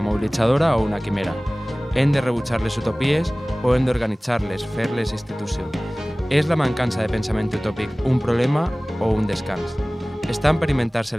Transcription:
0.10 picked electric bass C2, horn section C#3 A#3 F4, grand piano F3 A#3 C#4 F4, kick, closed hi-hat
0.32 picked electric bass C#2, grand piano F3 A#3 C#4 F4, clean electric guitar C#4 F4 A#4, finger snap, snare, closed hi-hat
0.56 picked electric bass G1, grand piano F3 A#3 C#4 F4, closed hi-hat
0.78 picked electric bass G#1, grand piano D#3 G#3 C4 D#4, horn section D#3 C4 G#4, tonewheel organ A#4, kick, closed hi-hat
1.00 grand piano D#3 G#3 C4 D#4, horn section A#3 F#4 A#4, closed hi-hat
1.13 snare
1.23 picked electric bass F#1, grand piano D#3 G#3 C4 D#4, horn section G#3 D#4 C5, clean electric guitar C4 D#4 G#4, finger snap, snare, closed hi-hat
1.27 tonewheel organ C5
1.46 picked electric bass G#1, grand piano D#3 G#3 C4 D#4, kick, closed hi-hat
1.68 picked electric bass A#1, grand piano D#3 G#3 C4 D#4, tonewheel organ A#4, closed hi-hat
1.90 picked electric bass G#1, horn section D#3 C4 G#4, grand piano D#3 G#3 C4 D#4, kick, closed hi-hat
2.13 grand piano D#3 G#3 C4 D#4, clean electric guitar C4 D#4 G#4, tonewheel organ C5, finger snap, snare, closed hi-hat
2.36 picked electric bass C2, grand piano D#3 G#3 C4 D#4, tonewheel organ C5, closed hi-hat
2.47 picked electric bass G1
2.58 picked electric bass G#1, grand piano D#3 G#3 C4 D#4, horn section D#3 C4 G#4, kick, closed hi-hat
2.81 picked electric bass D#2, grand piano D#3 G#3 C4 D#4, horn section A#3 F#4 A#4, closed hi-hat
3.03 picked electric bass F1, grand piano D#3 G#3 C4 D#4, horn section G#3 D#4 C5, clean electric guitar C4 D#4 G#4, finger snap, snare, closed hi-hat
3.25 picked electric bass F#1, grand piano D#3 G#3 C4 D#4, kick, closed hi-hat
3.48 picked electric bass G#1, grand piano D#3 G#3 C4 D#4, kick, closed hi-hat
3.71 picked electric bass A#1, grand piano D#3 G#3 C4 F4, horn section D#3 C4 G#4, kick, closed hi-hat
3.94 kick, crash
4.38 picked electric bass G#1, grand piano D#3 G#3 C4 D#4 G#4, tonewheel organ G#4, kick, ride
4.61 grand piano D#3 G#3 C4 D#4 G#4, ride
4.73 snare
4.83 horn section C3 G#3 D#4, grand piano D#3 G#3 C4 D#4 G#4, clean electric guitar C4 D#4 G#4, finger snap, snare, ride
4.96 muted picked electric bass stroke
5.06 picked electric bass G#1, horn section C3 G#3 D#4, grand piano D#3 G#3 C4 D#4 G#4, tonewheel organ C5, kick, ride
5.29 picked electric bass G#2, grand piano D#3 G#3 C4 D#4 G#4, tonewheel organ A#4, ride
5.51 picked electric bass D#2, horn section C3 G#3 D#4, grand piano D#3 G#3 C4 D#4 G#4, kick, ride
5.73 picked electric bass G#1, grand piano D#3 G#3 C4 D#4 G#4, clean electric guitar C4 D#4 G#4, finger snap, snare, ride
5.96 picked electric bass F1, horn section C3 G#3 D#4, grand piano D#3 G#3 C4 D#4 G#4, tonewheel organ G#4, ride
6.08 snare
6.17 picked electric bass F#1, grand piano F#3 A#3 C#4 F#4 A#4, tonewheel organ F#4, kick, ride
6.40 grand piano F#3 A#3 C#4 F#4 A#4, snare, ride
6.63 picked electric bass C#2, horn section C#3 A#3 F#4, grand piano F#3 A#3 C#4 F#4 A#4, clean electric guitar C#4 F#4 A#4, finger snap, snare, ride
6.85 picked electric bass F#2, horn section C#3 A#3 F#4, grand piano F#3 A#3 C#4 F#4 A#4, ride
7.08 picked electric bass F#1, grand piano F#3 A#3 C#4 F#4 A#4, kick, ride
7.31 picked electric bass G#1, horn section C#3 A#3 F#4, grand piano F#3 A#3 C#4 F#4 A#4, kick, ride
7.53 picked electric bass D#1, grand piano F#3 A#3 C#4 F#4 A#4, clean electric guitar C#4 F#4 A#4, finger snap, snare, ride
7.76 picked electric bass E1, horn section C#3 A#3 F#4, grand piano F#3 A#3 C#4 F#4 A#4, ride
7.88 snare
7.98 picked electric bass F1, grand piano F3 G#3 C#4 F4 G#4, tonewheel organ G#4, kick, ride
8.20 grand piano F3 G#3 C#4 F4 G#4, ride
8.33 snare
8.43 horn section C#3 G#3 F4, grand piano F3 G#3 C#4 F4 G#4, clean electric guitar C#4 F4 G#4, finger snap, snare, ride
8.54 muted picked electric bass stroke
8.65 picked electric bass F1, horn section C#3 G#3 F4, grand piano F3 G#3 C#4 F4 G#4, tonewheel organ C5, kick, ride
8.88 picked electric bass F2, grand piano F3 G#3 C#4 F4 G#4, tonewheel organ A#4, ride
9.10 picked electric bass G#1, horn section C#3 G#3 F4, grand piano F3 G#3 C#4 F4 G#4, kick, ride
9.32 picked electric bass F1, grand piano F3 G#3 C#4 F4 G#4, clean electric guitar C#4 F4 G#4, finger snap, snare, ride
9.55 picked electric bass E1, horn section C#3 G#3 F4, grand piano F3 G#3 C#4 F4 G#4, tonewheel organ G#4, ride
9.78 picked electric bass F1, grand piano F3 G#3 C#4 F4 G#4, tonewheel organ G#4, kick, ride
10.00 grand piano F3 G#3 C#4 F4 G#4, snare, ride
10.23 picked electric bass G#1, horn section C#3 G#3 F4, grand piano F3 G#3 C#4 F4 G#4, clean electric guitar C#4 F4 G#4, finger snap, snare, ride
10.46 picked electric bass F2, horn section C#3 G#3 F4, grand piano F3 G#3 C#4 F4 G#4, kick, ride
10.68 picked electric bass F1, grand piano F3 G#3 C#4 F4 G#4, kick, ride
10.79 picked electric bass F#1

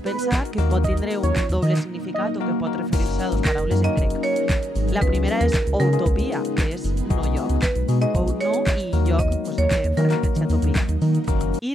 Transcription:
Already playing: ambient pad G#3 B3 D#4
0.06 analog synth lead B4, open hi-hat, shaker
0.19 closed hi-hat, shaker
0.32 tine electric piano B3 D#4 F#4 A#4, kick, snare, clap, shaker
0.45 closed hi-hat, shaker
0.58 analog synth bass D#2, ambient pad F#3 A#3, tine electric piano A#3 D#4 F#4 A#4, open hi-hat, shaker
0.71 closed hi-hat, shaker
0.84 analog synth lead D#5, kick, shaker
0.97 closed hi-hat, shaker
1.10 open hi-hat, shaker
1.23 analog synth bass D#2, analog synth lead C#5, closed hi-hat, shaker
1.36 kick, snare, clap, shaker
1.49 analog synth bass D#2, closed hi-hat, shaker
1.62 analog synth bass D#3, analog synth lead D#5, open hi-hat, shaker
1.75 clap, closed hi-hat, shaker
2.15 analog synth lead D#5
2.40 tine electric piano A#3 D#4 F#4 A#4
2.66 tine electric piano A#3 D#4 F#4 A#4
2.93 analog synth bass F#1, ambient pad F#3 C#4 D#4 G#4 A#4, tine electric piano A#3 C#4 D#4 F#4 A#4, kick, crash, shaker
3.06 closed hi-hat, shaker
3.19 open hi-hat, shaker
3.32 analog synth bass G#1, closed hi-hat, shaker
3.45 marimba A#4, kick, snare, clap, shaker
3.58 analog synth bass F#1, closed hi-hat, shaker
3.71 analog synth bass F#2, tine electric piano A#3 C#4 D#4 F#4 A#4, open hi-hat, shaker
3.84 tine electric piano A#3 C#4 D#4 F#4 A#4, marimba D#5, closed hi-hat, shaker
3.97 analog synth bass F#1, kick, shaker
4.10 closed hi-hat, shaker
4.23 marimba C#5, open hi-hat, shaker
4.36 closed hi-hat, shaker
4.49 kick, snare, clap, shaker
4.63 closed hi-hat, shaker
4.75 analog synth bass G#1, open hi-hat, shaker
4.89 closed hi-hat, shaker
5.01 analog synth bass C#2, ambient pad C#3 G#3 B3 F4, tine electric piano G#3 B3 C#4 F4 G#4, marimba B4, kick, shaker
5.15 closed hi-hat, shaker
5.28 open hi-hat, shaker
5.41 analog synth bass D#2, marimba A#4, closed hi-hat, shaker
5.54 kick, snare, clap, shaker
5.67 analog synth bass C#2, closed hi-hat, shaker
5.80 analog synth bass C#3, tine electric piano G#3 B3 C#4 F4 G#4, marimba A#4, open hi-hat, shaker
5.93 tine electric piano G#3 B3 C#4 F4 G#4, closed hi-hat, shaker
6.06 analog synth bass C#2, kick, shaker
6.19 closed hi-hat, shaker
6.32 open hi-hat, shaker
6.45 closed hi-hat, shaker
6.58 kick, snare, clap, shaker
6.71 closed hi-hat, shaker
6.84 analog synth bass F#1, open hi-hat, shaker
6.97 closed hi-hat, shaker
7.10 analog synth bass B1, tine electric piano G#3 B3 D#4 F#4 G#4, kick, shaker
7.23 closed hi-hat, shaker
7.36 open hi-hat, shaker
7.49 analog synth bass C#2, closed hi-hat, shaker
7.62 marimba B4, kick, snare, clap, shaker
7.75 analog synth bass B1, closed hi-hat, shaker
7.88 analog synth bass B2, tine electric piano G#3 B3 D#4 F#4 G#4, open hi-hat, shaker
8.01 tine electric piano G#3 B3 D#4 F#4 G#4, marimba D#5, closed hi-hat, shaker
8.15 analog synth bass B1, kick, shaker
8.28 closed hi-hat, shaker
8.41 marimba C#5, open hi-hat, shaker
8.54 closed hi-hat, shaker
8.67 kick, snare, clap, shaker
8.80 closed hi-hat, shaker
8.93 analog synth bass D#2, tine electric piano F#3 A#3 D#4 F#4 A#4, ambient pad F#3 A#3 D#4, open hi-hat, shaker
9.06 closed hi-hat, shaker
9.19 marimba D#5, kick, shaker
9.32 closed hi-hat, shaker
9.45 open hi-hat, shaker
9.58 analog synth bass D#2, marimba C#5, closed hi-hat, shaker
9.71 kick, snare, clap, shaker
9.84 analog synth bass D#2, closed hi-hat, shaker
9.97 analog synth bass D#3, tine electric piano F#3 A#3 D#4 F#4 A#4, marimba A#4, open hi-hat, shaker
10.10 tine electric piano F#3 A#3 D#4 F#4 A#4, clap, closed hi-hat, shaker
10.23 kick, shaker
10.36 analog synth bass D#3, closed hi-hat, shaker
10.49 analog synth bass D#2, open hi-hat, shaker
10.62 analog synth bass D#2, closed hi-hat, shaker
10.75 analog synth bass D#2, kick, snare, clap, shaker
10.89 analog synth bass D#2, closed hi-hat, shaker
11.02 analog synth bass D#3, open hi-hat, shaker
11.15 closed hi-hat, shaker
11.27 analog synth bass F#1, synth pluck D#3, tine electric piano A#3 C#4 D#4 F#4 A#4, kick, shaker
11.40 synth pluck D#3, closed hi-hat, shaker
11.54 open hi-hat, shaker

